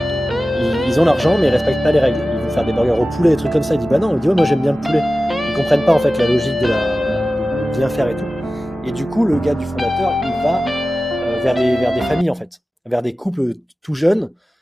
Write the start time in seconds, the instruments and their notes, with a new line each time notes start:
Already playing: grand piano F1 C2 F2 C3 A3 C4 F4, electric slide guitar D5
0.11 grand piano C3
0.31 grand piano A3, electric slide guitar C5
0.54 grand piano F4
0.75 grand piano C4, electric slide guitar C5
0.99 grand piano F4
1.20 grand piano D1 D2, electric slide guitar D5
1.44 grand piano A2
1.67 grand piano D3
1.89 grand piano A3
2.12 grand piano F3
2.34 grand piano A3
2.56 grand piano A1 A2
2.79 grand piano A2
3.01 grand piano D3 A5
3.22 grand piano A3
3.45 grand piano F3 E5
3.68 grand piano A3
3.91 grand piano D1 D2
4.37 grand piano A2, electric slide guitar G5
4.83 grand piano D3, electric slide guitar F5
5.28 grand piano F3, electric slide guitar D5
5.74 grand piano A3
5.95 electric slide guitar C5
6.18 grand piano F3, electric slide guitar D5
6.63 grand piano A1, electric slide guitar C5
7.08 grand piano A2
7.52 grand piano D3
7.98 grand piano F3
8.43 grand piano A3
8.87 grand piano F3
9.32 grand piano F1 F2
9.76 grand piano C3, electric slide guitar G5
10.21 grand piano A3, electric slide guitar F5
10.65 grand piano C4, electric slide guitar D5
11.11 grand piano F4
11.54 grand piano C4, electric slide guitar E5
12.00 grand piano C2, electric slide guitar F5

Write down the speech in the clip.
Ils, ont l'argent, mais ils respectent pas les règles. Ils vont faire des burgers au poulet, des trucs comme ça. Il dit bah non, il dit ouais, moi j'aime bien le poulet. Ils comprennent pas en fait la logique de, la, de, bien faire et tout. Et du coup, le gars du fondateur, il va euh, vers, des, vers des familles en fait, vers des couples tout jeunes